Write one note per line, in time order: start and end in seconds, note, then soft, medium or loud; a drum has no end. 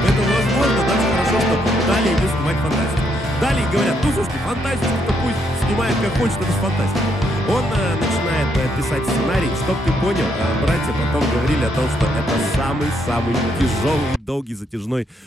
0.07 0.58 C2 medium
0.07 0.32 C3 medium
0.07 0.60 C3 medium
0.07 kick loud
0.07 snare medium
0.21 snare medium
0.28 0.44 D5 loud
0.33 1.12 C3 medium
0.33 1.13 G3 medium
0.45 0.61 C5 medium
0.45 snare medium
0.60 0.86 C2 medium
0.60 1.13 C3 medium
0.60 1.13 C4 medium
0.60 0.81 A#4 loud
0.60 snare medium
0.79 0.99 G4 medium
0.85 1.12 C2 medium
0.85 1.12 G3 medium
0.85 1.13 C4 medium
0.85 snare medium
0.98 1.17 D4 medium
0.98 snare medium
1.13 1.63 F1 medium
1.13 1.38 F3 medium
1.13 1.90 F3 medium
1.13 1.34 C4 medium
1.27 snare medium
1.33 1.57 A3 loud
1.39 2.18 F3 medium
1.39 2.18 A3 medium
1.39 snare medium
1.65 1.91 F1 medium
1.65 2.18 A3 medium
1.65 2.18 C4 medium
1.65 snare loud
1.79 snare medium
1.92 2.17 C2 medium
1.92 2.17 F3 medium
1.92 2.18 F4 medium
1.92 snare loud
2.05 snare loud
2.17 2.36 D2 medium
2.17 2.69 D3 medium
2.17 2.44 D3 medium
2.17 kick loud
2.17 open hi-hat soft
2.44 2.63 D2 medium
2.44 3.23 D3 medium
2.44 2.96 F3 medium
2.71 2.90 D2 medium
2.71 4.03 D3 medium
2.71 3.49 F3 medium
2.71 snare medium
2.71 open hi-hat soft
2.97 3.16 D2 medium
2.97 3.49 F3 medium
2.97 4.04 A3 medium
2.97 kick medium
3.23 3.42 D2 medium
3.23 4.04 D3 medium
3.23 3.76 E4 medium
3.23 open hi-hat soft
3.50 3.69 D2 medium
3.50 4.03 F3 medium
3.50 kick medium
3.76 3.95 C3 medium
3.76 4.03 E4 medium
3.76 4.04 E4 medium
3.76 snare loud
3.76 open hi-hat soft
4.03 4.22 F1 medium
4.03 4.28 F2 medium
4.03 kick medium
4.29 4.48 F1 medium
4.29 5.62 F2 medium
4.29 open hi-hat soft
4.56 4.75 F1 medium
4.56 5.35 C3 medium
4.56 4.82 C3 medium
4.82 5.01 F1 medium
4.82 6.16 C3 medium
4.82 5.61 F3 medium
4.82 snare medium
4.82 open hi-hat soft
5.09 5.28 F1 medium
5.09 5.61 F3 medium
5.09 6.15 A3 medium
5.09 kick medium
5.36 5.54 F1 medium
5.36 6.16 C3 medium
5.36 5.88 C4 medium
5.36 open hi-hat soft
5.62 5.81 F1 medium
5.62 6.15 F3 medium
5.62 6.16 F3 medium
5.62 kick medium
5.88 6.08 A1 medium
5.88 6.15 C4 medium
5.88 6.16 C4 medium
5.88 snare loud
5.88 open hi-hat soft
6.15 6.34 G1 medium
6.15 6.41 G2 medium
6.15 kick medium
6.42 6.60 G1 medium
6.42 7.75 G2 medium
6.42 open hi-hat soft
6.68 6.87 G1 medium
6.68 7.49 D3 medium
6.68 6.94 D3 medium
6.95 7.14 G1 medium
6.95 8.28 D3 medium
6.95 7.75 G3 medium
6.95 snare medium
6.95 open hi-hat soft
7.22 7.41 G1 medium
7.22 7.74 G3 medium
7.22 8.55 A#3 medium
7.22 kick medium
7.48 7.67 G1 medium
7.48 8.55 D3 medium
7.48 8.01 D4 medium
7.48 open hi-hat soft
7.75 7.94 G1 medium
7.75 8.55 G3 medium
7.75 8.29 G3 medium
7.75 kick medium
8.01 8.21 F2 medium
8.01 8.55 D4 medium
8.01 snare medium
8.01 open hi-hat soft
8.28 8.47 D2 medium
8.28 8.56 G3 medium
8.28 8.55 A#3 medium
8.55 8.74 C2 medium
8.55 8.81 C3 medium
8.55 9.07 C3 medium
8.55 kick medium
8.55 open hi-hat soft
8.82 9.00 C2 medium
8.82 9.61 C3 medium
8.82 9.34 G3 medium
9.08 9.26 C2 medium
9.08 10.41 C3 medium
9.08 9.87 G3 medium
9.08 snare loud
9.08 open hi-hat soft
9.35 9.53 C2 medium
9.35 9.87 G3 medium
9.35 10.68 C4 medium
9.35 kick medium
9.61 9.80 C2 medium
9.61 10.67 C3 medium
9.61 10.14 E4 medium
9.61 open hi-hat soft
9.87 10.06 C2 medium
9.87 10.68 G3 medium
9.87 10.40 G3 medium
9.87 kick medium
10.14 10.33 C2 medium
10.14 10.68 E4 medium
10.14 snare soft
10.41 10.60 E2 medium
10.41 10.68 G3 medium
10.41 10.68 C4 medium
10.41 mid tom medium
10.54 floor tom medium
10.68 10.86 D2 medium
10.68 11.20 D3 medium
10.68 10.93 D3 medium
10.68 kick medium
10.68 open hi-hat soft
10.95 11.13 D2 medium
10.95 11.73 D3 medium
10.95 11.46 F3 medium
11.21 11.40 D2 medium
11.21 12.54 D3 medium
11.21 11.99 F3 medium
11.21 snare loud
11.21 open hi-hat soft
11.47 11.66 D2 medium
11.47 12.00 F3 medium
11.47 12.54 A3 medium
11.47 kick medium
11.74 11.93 D2 medium
11.74 12.54 D3 medium
11.74 12.27 E4 medium
11.74 open hi-hat soft
12.00 12.20 D2 medium
12.00 12.54 F3 medium
12.00 kick medium
12.28 12.47 G2 medium
12.28 12.54 E4 medium
12.28 snare medium
12.28 open hi-hat soft
12.54 12.73 F1 medium
12.54 12.79 F2 medium
12.54 kick medium
12.81 13.00 F1 medium
12.81 14.14 F2 medium
12.81 open hi-hat soft
13.07 13.27 F1 medium
13.07 13.33 C3 medium
13.07 13.86 C3 medium
13.34 13.54 F1 medium
13.34 14.16 C3 medium
13.34 14.13 F3 medium
13.34 snare loud
13.34 open hi-hat soft
13.61 13.80 F1 medium
13.61 14.12 F3 medium
13.61 14.16 A3 medium
13.61 kick medium
13.87 14.06 F1 medium
13.87 14.16 C3 medium
13.87 14.16 C4 medium
13.87 open hi-hat soft